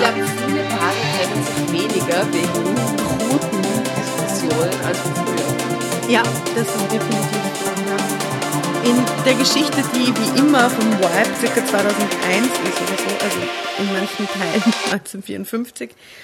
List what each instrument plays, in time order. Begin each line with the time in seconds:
Already playing: string section A2 G3 D4 G4
0.05 supersaw synth D5, cabasa
0.15 acid bass D4, supersaw synth G4
0.26 acid bass D3, supersaw synth G4, cabasa
0.37 supersaw synth D5, reverse cymbal, cabasa
0.48 acid bass G3, supersaw synth G4, cabasa
0.59 supersaw synth G4
0.70 acid bass A3, supersaw synth F5, cabasa
0.81 acid bass D4, supersaw synth G4, cabasa
0.91 supersaw synth G4, cabasa
1.02 acid bass D3, supersaw synth A5
1.13 acid bass G3, supersaw synth G4, cabasa
1.24 string section C3 A3 D4 F4, supersaw synth F4 D5, snare, closed hi-hat, cabasa
1.35 acid bass C3, supersaw synth D4, closed hi-hat, cabasa
1.46 analog synth bass D2, supersaw synth D5 F5, open hi-hat
1.57 analog synth bass A1, acid bass D3, supersaw synth D4, snare, cabasa
1.68 acid bass F3, supersaw synth D4, closed hi-hat, cabasa
1.78 supersaw synth F4 D5, closed hi-hat, cabasa
1.89 analog synth bass D2, acid bass A3, supersaw synth D4, snare, open hi-hat
2.00 analog synth bass D2, acid bass C3, supersaw synth D4, closed hi-hat, cabasa
2.11 supersaw synth F4 D5, snare, closed hi-hat, cabasa
2.22 acid bass D3, supersaw synth D4, closed hi-hat, cabasa
2.33 analog synth bass D2, supersaw synth D4, open hi-hat
2.43 analog synth bass D2, acid bass F3, supersaw synth C5 E5, snare, closed hi-hat, cabasa
2.55 acid bass A3, supersaw synth D4, closed hi-hat, cabasa
2.65 supersaw synth D4, closed hi-hat, cabasa
2.76 analog synth bass D2, acid bass C3, supersaw synth E5 G5, open hi-hat
2.87 analog synth bass D2, acid bass D3, supersaw synth D4, closed hi-hat, cabasa
2.98 string section C3 G3 E4, supersaw synth E4 C5, snare, closed hi-hat, cabasa
3.09 acid bass C3, supersaw synth C4, closed hi-hat, cabasa
3.20 analog synth bass C2, supersaw synth C5 E5, open hi-hat
3.30 analog synth bass G1, acid bass D3, supersaw synth C4, snare, cabasa
3.42 acid bass E3, supersaw synth C4, closed hi-hat, cabasa
3.52 supersaw synth E4 C5, closed hi-hat, cabasa
3.63 analog synth bass C2, acid bass G3, supersaw synth C4, snare, open hi-hat
3.74 analog synth bass C2, acid bass C3, supersaw synth C4, closed hi-hat, cabasa
3.85 supersaw synth E4 C5, snare, closed hi-hat, cabasa
3.96 acid bass D3, supersaw synth C4, closed hi-hat, cabasa
4.07 analog synth bass C2, supersaw synth C4, open hi-hat
4.18 analog synth bass C2, acid bass E3, supersaw synth A#4 D5, closed hi-hat, cabasa
4.29 acid bass G3, supersaw synth C4, closed hi-hat, cabasa
4.40 supersaw synth C4, closed hi-hat, cabasa
4.50 analog synth bass C2, acid bass C3, supersaw synth D5 F5, snare, open hi-hat
4.60 analog synth bass C2, acid bass D3, supersaw synth C4, closed hi-hat, cabasa
4.72 string section A#3 D4 F4, supersaw synth A4 C5, snare, closed hi-hat, cabasa
4.82 acid bass C3, supersaw synth F4, closed hi-hat, cabasa
4.94 analog synth bass A#1, supersaw synth D5 F5, open hi-hat
5.05 analog synth bass F2, acid bass D3, supersaw synth F4, closed hi-hat, cabasa
5.15 acid bass F3, supersaw synth F4, closed hi-hat, cabasa
5.26 supersaw synth A4 C5, closed hi-hat, cabasa
5.37 analog synth bass A#1, acid bass A#3, supersaw synth F4, snare, open hi-hat
5.48 analog synth bass A#1, acid bass C3, supersaw synth F4, closed hi-hat, cabasa
5.59 supersaw synth A4 C5, snare, closed hi-hat, cabasa
5.70 acid bass D3, supersaw synth F4, closed hi-hat, cabasa
5.81 analog synth bass A#1, supersaw synth F4, open hi-hat
5.91 analog synth bass A#1, acid bass F3, supersaw synth A#4 D5, snare, closed hi-hat, cabasa
6.03 acid bass A#3, supersaw synth F4, closed hi-hat, cabasa
6.13 supersaw synth F4, closed hi-hat, cabasa
6.24 analog synth bass A#1, acid bass C3, supersaw synth D5 F5, snare, open hi-hat
6.35 analog synth bass A#1, acid bass D3, supersaw synth F4, closed hi-hat, cabasa
6.46 string section D3 G3 A3 G4, supersaw synth F4 D5, snare, closed hi-hat, cabasa
6.57 acid bass D3, supersaw synth G4, closed hi-hat, cabasa
6.68 analog synth bass G1, supersaw synth D5 F5, open hi-hat
6.78 analog synth bass D2, acid bass G3, supersaw synth G4, snare, closed hi-hat, cabasa
6.90 acid bass A3, supersaw synth G4, closed hi-hat, cabasa
7.00 supersaw synth F4 D5, closed hi-hat, cabasa
7.11 analog synth bass G1, acid bass D4, supersaw synth G4, snare, open hi-hat
7.22 analog synth bass G1, acid bass D3, supersaw synth G4, open hi-hat, cabasa
7.33 supersaw synth G4 E5, snare, closed hi-hat, cabasa
7.44 acid bass G3, supersaw synth G4, closed hi-hat, cabasa
7.55 analog synth bass G1, supersaw synth G4, open hi-hat
7.65 analog synth bass G2, acid bass G3, supersaw synth D5 F5, closed hi-hat, cabasa
7.76 acid bass G3, supersaw synth G4, closed hi-hat, cabasa
7.87 supersaw synth G4, closed hi-hat, cabasa
7.98 analog synth bass G1, acid bass G3, supersaw synth E5 G5, snare, open hi-hat
8.09 analog synth bass G1, acid bass D4, supersaw synth G4, cabasa
8.20 string section C4 F4, supersaw synth F4 D5, snare, closed hi-hat, riser, cabasa
8.30 acid bass C3, supersaw synth D4, closed hi-hat, cabasa
8.42 analog synth bass D2, supersaw synth D5 F5, snare, open hi-hat
8.52 analog synth bass A1, acid bass D3, supersaw synth D4, closed hi-hat, cabasa
8.63 acid bass F3, supersaw synth D4, snare, closed hi-hat, cabasa
8.74 supersaw synth F4 D5, closed hi-hat, cabasa
8.85 analog synth bass D2, acid bass A3, supersaw synth D4, snare, open hi-hat
8.96 analog synth bass D2, acid bass C3, supersaw synth D4, closed hi-hat, cabasa
9.07 supersaw synth F4 D5, snare, closed hi-hat, cabasa
9.18 acid bass D3, supersaw synth D4, closed hi-hat, percussion blips, cabasa
9.29 analog synth bass D2, supersaw synth D4, snare, open hi-hat
9.40 analog synth bass D2, acid bass F3, supersaw synth C5 E5, closed hi-hat, cabasa
9.50 acid bass A3, supersaw synth D4, snare, closed hi-hat, cabasa
9.61 supersaw synth D4, closed hi-hat, cabasa
9.72 analog synth bass D2, acid bass C3, supersaw synth E5 G5, snare, open hi-hat
9.83 analog synth bass D2, acid bass D3, supersaw synth D4, closed hi-hat, cabasa
9.94 string section G3 C4 E4, supersaw synth E4 C5, snare, closed hi-hat, cabasa
10.05 acid bass C3, supersaw synth C4, closed hi-hat, cabasa
10.16 analog synth bass C2, supersaw synth C5 E5, snare, open hi-hat
10.26 analog synth bass G1, acid bass D3, supersaw synth C4, closed hi-hat, cabasa
10.37 acid bass E3, supersaw synth C4, snare, closed hi-hat, cabasa
10.48 supersaw synth E4 C5, closed hi-hat, cabasa
10.59 analog synth bass C2, acid bass G3, supersaw synth C4, snare, open hi-hat
10.69 analog synth bass C2, acid bass C3, supersaw synth C4, closed hi-hat, cabasa
10.81 supersaw synth E4 C5, snare, closed hi-hat, cabasa
10.91 acid bass D3, supersaw synth C4, closed hi-hat, percussion blips, cabasa
11.03 analog synth bass C2, supersaw synth C4, snare, open hi-hat
11.13 analog synth bass C2, acid bass E3, supersaw synth A#4 D5, closed hi-hat, cabasa
11.24 acid bass G3, supersaw synth C4, snare, closed hi-hat, cabasa
11.35 supersaw synth C4, closed hi-hat, cabasa
11.46 analog synth bass C2, acid bass C3, supersaw synth D5 F5, snare, open hi-hat, percussion blips
11.57 analog synth bass C2, acid bass D3, supersaw synth C4, closed hi-hat, cabasa
11.68 string section D3 A#3 F4, supersaw synth A4 C5, snare, closed hi-hat, cabasa
11.79 acid bass C3, supersaw synth F4, snare, closed hi-hat, cabasa
11.89 analog synth bass A#1, supersaw synth D5 F5, snare, open hi-hat
12.00 analog synth bass F2, acid bass D3, supersaw synth F4, snare, closed hi-hat, cabasa
12.11 acid bass F3, supersaw synth F4, snare, closed hi-hat, cabasa
12.22 supersaw synth A4 C5, snare, closed hi-hat, cabasa
12.33 analog synth bass A#1, acid bass A#3, supersaw synth F4, snare, open hi-hat
12.44 analog synth bass A#1, acid bass C3, supersaw synth F4, snare, closed hi-hat, cabasa
12.55 supersaw synth A4 C5, snare, closed hi-hat, cabasa
12.66 acid bass D3, supersaw synth F4, snare, closed hi-hat, percussion blips, cabasa
12.76 analog synth bass A#1, supersaw synth F4, snare, open hi-hat
12.87 analog synth bass A#1, acid bass F3, supersaw synth A#4 D5, snare, cabasa
12.98 acid bass A#3, supersaw synth F4, snare, closed hi-hat, cabasa
13.09 supersaw synth F4, snare, closed hi-hat, cabasa
13.20 analog synth bass A#1, acid bass C3, supersaw synth D5 F5, snare, open hi-hat
13.31 analog synth bass A#1, acid bass D3, supersaw synth F4, snare, cabasa
13.42 supersaw synth F4 D5
13.53 supersaw synth G4
13.64 supersaw synth D5 F5
13.75 supersaw synth G4
13.85 supersaw synth G4
13.96 supersaw synth F4 D5
14.07 supersaw synth G4
14.18 supersaw synth G4
14.29 supersaw synth F4 D5, reverse cymbal
14.40 supersaw synth G4
14.51 supersaw synth G4
14.61 supersaw synth D5 F5
14.72 supersaw synth G4, snare
14.83 supersaw synth G4, snare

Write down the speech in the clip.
glaube, viele Paare trennen sich weniger wegen Routendiskussionen als wie früher. Ja, das ist definitiv so, ja. In der Geschichte, die wie immer vom Vibe circa 2001 ist oder so, also in manchen Teilen 1954,